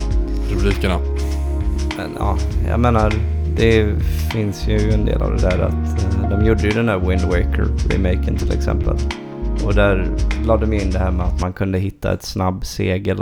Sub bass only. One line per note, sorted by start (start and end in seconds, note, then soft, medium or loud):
0.00 0.72 G#1 medium
0.71 1.88 C#2 medium
2.21 2.48 C#2 medium
2.51 3.08 D#2 medium
3.11 4.28 D#2 medium
4.61 5.52 A#1 medium
5.51 6.69 D#2 medium
7.01 7.28 D#2 medium
7.31 7.88 C#2 medium
7.91 9.08 C#2 medium
9.41 10.33 G#1 medium
10.31 11.43 C#2 medium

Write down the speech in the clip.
rubrikerna. Men ja, jag menar det finns ju en del av det där att eh, de gjorde ju den där Wind Waker remaken till exempel. Och där lade de in det här med att man kunde hitta ett snabb segel